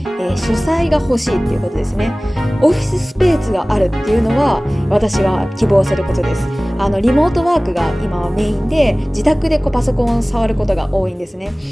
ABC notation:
X:1
M:4/4
L:1/16
Q:1/4=124
K:F#
V:1 name="Synth keys"
[A,FG]3 [A,FA]6 z [A,FG]4- [A,FG] z | [^B,DG]3 [B,DA]6 z [B,DF]4- [B,DF] z | [CFG]3 [CFG]6 z [CFA]4- [CFA] z | [CGA]3 [CGA]6 z [CGA]4- [CGA] z |
[FGA]16- | [FGA]16 |]
V:2 name="Analog synth bass" clef=bass
z2 F,,, F,,,3 F,,,4 F,,,4 F,,,2- | F,,,2 G,,, G,,,3 G,,,4 G,,,4 G,,,2- | G,,,2 C,, C,,3 C,,4 C,,4 C,,2- | C,,2 A,,, A,,,3 A,,,4 A,,,4 A,,,2 |
F,,,16- | F,,,16 |]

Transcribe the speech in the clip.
えー、書斎が欲しいっていうことですね。オフィススペースがあるっていうのは私は希望することです。あのリモートワークが今はメインで自宅でこうパソコンを触ることが多いんですね。